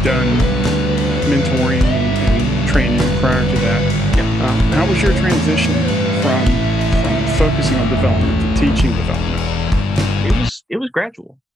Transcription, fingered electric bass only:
0.07 B1
0.65 D2
1.23 E2
1.81 G1
2.39 B1
2.98 E1
3.56 G#1
4.14 A1
4.72 C#2
5.31 E2
5.89 G2
6.46 A1
7.05 C#2
7.64 G1
8.22 A1
8.79 E1
9.72 G1
10.30 A#1

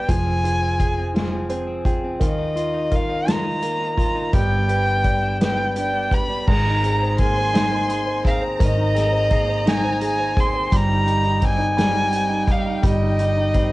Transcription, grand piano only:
Already playing: D4 B4
0.09 F3
0.44 F4
0.80 G#4
1.14 F4
1.49 C4 C5
1.85 F4 G5
2.20 D#3
2.56 F4
2.91 A#4
3.27 F4
3.62 A#3
3.97 F4
4.33 G3
4.69 B4
5.05 D5
5.41 B4
5.77 D4
6.12 B4
6.48 G#3
6.66 D#4
6.84 G#4
7.02 C5
7.20 G#4
7.37 C5
7.54 D#4
7.71 C5
7.88 G#4
8.06 C5
8.24 G#4
8.41 C5
8.59 D#3
8.77 D#4
8.95 G#4
9.12 C5
9.30 G#4
9.48 C5
9.66 D#4
9.84 C5
10.01 G#4
10.19 C5
10.37 G#4
10.54 C5
10.72 G3
10.89 D#4
11.06 G3
11.25 D#4
11.41 G3
11.58 D#4
11.77 G3
11.94 D#4
12.12 G3
12.29 D#4
12.47 G3
12.65 D#4
12.84 G3
13.02 D#4
13.20 G3
13.36 D#4
13.55 G3

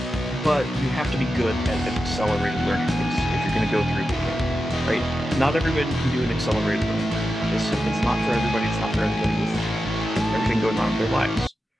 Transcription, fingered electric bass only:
0.13 B1
0.44 B1
0.75 B1
1.04 B1
1.65 E1
1.97 E1
2.25 E1
2.56 E1
2.87 A1
3.18 E1
3.47 G#1
3.78 E1
4.09 E1
4.39 E1
4.70 E1
5.00 E1
5.31 E1
5.61 E1
5.91 E1
6.21 G#1
6.51 A1
6.82 A1
7.12 A1
7.42 A1
7.72 C#2
8.02 A1
8.33 C#2
8.63 A1
8.94 A1
9.24 A1
9.54 A1
9.85 A1
10.16 A1
10.46 A1
10.77 A1
11.05 A1
11.37 B1

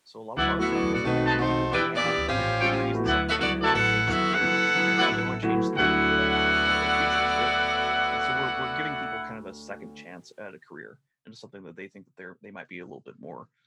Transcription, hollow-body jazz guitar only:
0.37 D3 F#3 B3 E4
0.71 D3 F#3 B3 E4
1.04 B2 D#3 A3 C4
1.38 B2 D#3 A3 C4
1.71 E3 B3 D4 G4
2.04 E3 B3 D4 G4
2.37 A2 G3 C#4 F4
2.71 A2 G3 C#4 F4
3.04 D3 F#3 B3 E4
3.38 D3 F#3 B3 E4
3.72 D3 F#3 B3 E4
4.07 D3 F#3 B3 E4
4.41 D3 F#3 B3 E4
4.75 D3 F#3 B3 E4
5.09 D3 F#3 B3 E4
5.42 D3 F#3 B3 E4
5.73 D3
5.79 F#3 B3
5.87 E4

